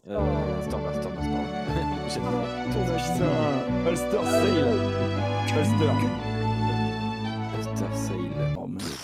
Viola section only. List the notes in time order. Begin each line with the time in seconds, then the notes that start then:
0.17 A3 D4
0.43 F#3 A3
0.68 A3 D4
0.93 F#3 A3
1.18 A3 D4
1.43 F#3 A3
1.68 A3 D4
1.93 F#3 A3
2.18 F#3 D4
2.44 B3
2.68 F#3 D4
2.93 B3
3.18 F#3 D4
3.43 B3
3.69 F#3 D4
3.94 B3
4.19 B3 E4
4.69 B3 E4
5.20 B3 D4
5.70 B3 D4
6.21 A3 D4
6.74 A3
7.26 A3
7.78 C#4